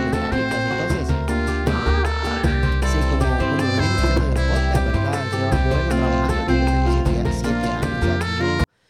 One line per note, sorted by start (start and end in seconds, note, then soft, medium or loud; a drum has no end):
0.00 0.26 D2 medium
0.00 0.11 D3 medium
0.00 0.12 A3 medium
0.00 0.12 C4 medium
0.00 0.13 C4 medium
0.00 0.13 F#4 medium
0.00 0.15 F#4 medium
0.12 0.31 D3 soft
0.12 0.31 A3 soft
0.12 0.31 C4 medium
0.12 0.30 F#4 medium
0.12 0.33 A4 medium
0.12 0.32 A4 medium
0.12 high bongo soft
0.12 high conga medium
0.12 short guiro medium
0.12 maracas medium
0.31 0.86 A1 medium
0.31 0.50 A3 medium
0.31 0.69 C4 medium
0.31 0.50 C4 medium
0.31 0.50 F#4 medium
0.31 1.09 C5 loud
0.31 high bongo soft
0.31 high conga soft
0.31 short guiro medium
0.31 maracas soft
0.50 muted steel-string acoustic guitar stroke medium
0.50 high bongo medium
0.50 high conga soft
0.50 long guiro medium
0.50 maracas medium
0.70 0.88 A3 medium
0.70 0.89 C4 medium
0.70 0.89 F#4 medium
0.70 1.08 F#4 medium
0.70 high bongo soft
0.70 high conga soft
0.89 1.80 D2 medium
0.89 1.26 D3 soft
0.89 1.27 A3 soft
0.89 1.28 C4 medium
0.89 1.28 F#4 medium
0.89 high bongo soft
0.89 low bongo medium
0.89 high conga medium
0.89 short guiro medium
0.89 maracas medium
1.09 1.46 A#4 medium
1.09 high bongo soft
1.09 high conga medium
1.09 short guiro medium
1.09 maracas soft
1.27 1.64 D3 medium
1.27 1.65 A#3 medium
1.27 1.66 D4 medium
1.27 1.68 F4 medium
1.27 1.66 G4 medium
1.27 high bongo medium
1.27 high conga soft
1.27 long guiro medium
1.27 maracas medium
1.47 1.85 G4 medium
1.47 high conga soft
1.47 maracas medium
1.65 1.85 D3 soft
1.65 1.85 A#3 medium
1.65 1.85 D4 medium
1.65 2.06 G4 medium
1.65 1.84 G4 soft
1.65 high bongo medium
1.65 high conga medium
1.65 short guiro medium
1.65 maracas medium
1.85 2.40 D2 medium
1.85 2.03 A#3 medium
1.85 2.04 D4 medium
1.85 2.04 G4 medium
1.85 2.23 A#4 medium
1.85 high bongo soft
1.85 high conga soft
1.85 short guiro medium
1.85 maracas soft
2.04 2.45 A4 loud
2.04 muted steel-string acoustic guitar stroke medium
2.04 high bongo medium
2.04 high conga soft
2.04 long guiro medium
2.04 maracas medium
2.23 2.42 A#3 medium
2.23 2.43 D4 medium
2.23 2.42 G4 medium
2.23 2.62 G4 medium
2.23 high bongo soft
2.23 high conga soft
2.23 maracas medium
2.43 3.34 C2 medium
2.43 2.81 D3 soft
2.43 2.81 A#3 medium
2.43 2.82 D4 medium
2.43 2.82 G4 medium
2.43 2.82 G4 soft
2.43 high bongo soft
2.43 low bongo medium
2.43 high conga medium
2.43 short guiro medium
2.43 maracas medium
2.62 2.82 C5 medium
2.62 high bongo soft
2.62 high conga medium
2.62 short guiro medium
2.62 maracas soft
2.81 3.19 C3 medium
2.81 3.19 E3 medium
2.81 3.19 G3 medium
2.81 3.19 C4 medium
2.81 3.20 C4 medium
2.81 3.20 E4 medium
2.81 3.18 A4 medium
2.81 high bongo medium
2.81 long guiro medium
2.81 maracas medium
3.01 high conga soft
3.01 maracas medium
3.20 3.39 E3 medium
3.20 3.39 G3 soft
3.20 3.38 C4 medium
3.20 3.37 E4 medium
3.20 3.39 G4 medium
3.20 3.61 G4 medium
3.20 high bongo medium
3.20 high conga medium
3.20 short guiro medium
3.20 maracas medium
3.39 3.93 G2 medium
3.39 3.58 E3 medium
3.39 3.58 G3 medium
3.39 3.58 C4 medium
3.39 3.77 C4 medium
3.39 3.58 E4 medium
3.39 high bongo soft
3.39 high conga soft
3.39 short guiro medium
3.39 maracas soft
3.59 3.81 D5 loud
3.59 muted steel-string acoustic guitar stroke medium
3.59 high bongo medium
3.59 high conga soft
3.59 long guiro medium
3.59 maracas medium
3.77 3.96 E3 medium
3.77 3.97 G3 medium
3.77 3.97 C4 medium
3.77 3.96 E4 medium
3.77 4.16 E4 medium
3.77 4.17 C5 loud
3.77 high bongo medium
3.77 high conga medium
3.97 4.88 C2 medium
3.97 4.35 E3 soft
3.97 4.35 G3 soft
3.97 4.36 C4 soft
3.97 4.36 E4 medium
3.97 short guiro medium
3.97 maracas medium
4.04 low bongo medium
4.16 4.54 C5 medium
4.16 low bongo loud
4.16 low conga medium
4.16 short guiro medium
4.16 maracas soft
4.35 4.73 C3 medium
4.35 4.73 E3 medium
4.35 4.73 G3 medium
4.35 4.74 C4 medium
4.35 4.72 E4 medium
4.35 4.74 E4 medium
4.35 high bongo medium
4.35 high conga soft
4.35 long guiro medium
4.35 maracas medium
4.55 4.93 G4 medium
4.55 high conga soft
4.55 maracas medium
4.74 4.93 E3 medium
4.74 4.93 G3 medium
4.74 4.93 C4 medium
4.74 4.92 E4 medium
4.74 5.15 G4 medium
4.74 high bongo medium
4.74 high conga medium
4.74 short guiro medium
4.74 maracas medium
4.93 5.47 G2 medium
4.93 5.12 E3 medium
4.93 5.12 G3 medium
4.93 5.12 C4 medium
4.93 5.12 E4 medium
4.93 5.31 C5 medium
4.93 high bongo soft
4.93 high conga soft
4.93 short guiro medium
4.93 maracas soft
5.13 5.54 A4 loud
5.13 muted steel-string acoustic guitar stroke medium
5.13 high bongo medium
5.13 high conga soft
5.13 long guiro medium
5.13 maracas medium
5.32 5.49 E3 soft
5.32 5.50 G3 medium
5.32 5.51 C4 medium
5.32 5.50 E4 medium
5.32 5.70 G4 medium
5.32 high bongo soft
5.32 high conga soft
5.32 maracas medium
5.51 6.42 C2 medium
5.51 5.89 E3 soft
5.51 5.89 G3 soft
5.51 5.90 C4 soft
5.51 5.90 E4 medium
5.51 5.92 G4 medium
5.51 high bongo soft
5.51 low bongo medium
5.51 high conga medium
5.51 short guiro medium
5.51 maracas medium
5.71 5.90 C5 medium
5.71 high bongo soft
5.71 high conga medium
5.71 short guiro medium
5.71 maracas soft
5.89 6.27 C3 medium
5.89 6.27 F3 medium
5.89 6.27 A3 medium
5.89 6.28 C4 medium
5.89 6.31 F4 medium
5.89 6.28 F4 medium
5.89 high bongo medium
5.89 high conga soft
5.89 long guiro medium
5.89 maracas medium
6.10 high conga soft
6.28 6.47 F3 medium
6.28 6.47 A3 soft
6.28 6.46 C4 medium
6.28 6.45 F4 medium
6.28 6.47 A4 medium
6.28 6.48 A4 medium
6.28 high bongo medium
6.28 high conga medium
6.28 short guiro medium
6.28 maracas medium
6.47 7.01 C2 medium
6.47 6.66 F3 medium
6.47 6.66 A3 medium
6.47 6.66 C4 medium
6.47 6.85 C4 medium
6.47 6.66 F4 medium
6.47 6.95 C5 medium
6.47 high bongo soft
6.47 high conga soft
6.47 short guiro medium
6.47 maracas soft
6.67 muted steel-string acoustic guitar stroke medium
6.67 high bongo medium
6.67 high conga soft
6.67 long guiro medium
6.67 maracas medium
6.85 7.03 F3 soft
6.85 7.04 A3 medium
6.85 7.05 C4 medium
6.85 7.04 F4 medium
6.85 7.24 F4 medium
6.85 high bongo soft
6.85 high conga soft
7.04 7.95 A#1 medium
7.04 7.42 F3 soft
7.04 7.43 A3 soft
7.04 7.44 C4 medium
7.04 7.44 F4 soft
7.04 high bongo soft
7.04 low bongo medium
7.04 high conga medium
7.04 short guiro medium
7.04 maracas medium
7.25 7.62 A#4 medium
7.25 high bongo soft
7.25 high conga medium
7.25 short guiro medium
7.25 maracas soft
7.43 7.81 F3 medium
7.43 7.81 A#3 medium
7.43 7.82 D4 medium
7.43 7.84 F4 medium
7.43 7.82 F4 medium
7.43 high bongo medium
7.43 high conga soft
7.43 long guiro medium
7.43 maracas medium
7.63 8.01 F4 medium
7.63 high conga soft
7.63 maracas medium
7.82 8.01 F3 soft
7.82 8.01 A#3 medium
7.82 8.01 D4 medium
7.82 8.00 F4 medium
7.82 8.23 G4 medium
7.82 high bongo soft
7.82 high conga medium
7.82 short guiro medium
7.82 maracas medium
8.01 8.55 F2 medium
8.01 8.20 A#3 medium
8.01 8.20 D4 medium
8.01 8.20 F4 medium
8.01 8.39 A#4 medium
8.01 high bongo soft
8.01 high conga soft
8.01 short guiro medium
8.01 maracas soft
8.20 8.42 A4 loud
8.20 muted steel-string acoustic guitar stroke medium
8.20 high bongo medium
8.20 high conga soft
8.20 long guiro medium
8.20 maracas medium
8.39 8.58 A#3 medium
8.39 8.59 D4 medium
8.39 8.58 F4 medium
8.39 8.64 F4 medium
8.39 8.64 A#4 loud
8.39 high bongo soft
8.39 high conga soft
8.59 8.64 C2 medium
8.59 8.64 F3 soft
8.59 8.64 A#3 medium
8.59 8.64 D4 medium
8.59 8.64 F4 soft
8.59 high bongo soft
8.59 low bongo medium
8.59 high conga medium
8.59 short guiro medium
8.59 maracas medium